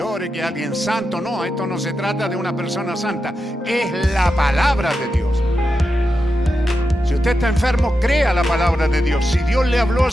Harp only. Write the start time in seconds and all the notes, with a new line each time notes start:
Already playing: A#3 C4
0.07 C5
0.51 A#3
0.72 C4
0.95 C5
1.39 C4
1.61 C5
2.05 C4
2.27 C5
2.49 A#3
2.72 C4
2.93 C5
3.15 A#3
3.37 C4
3.60 C5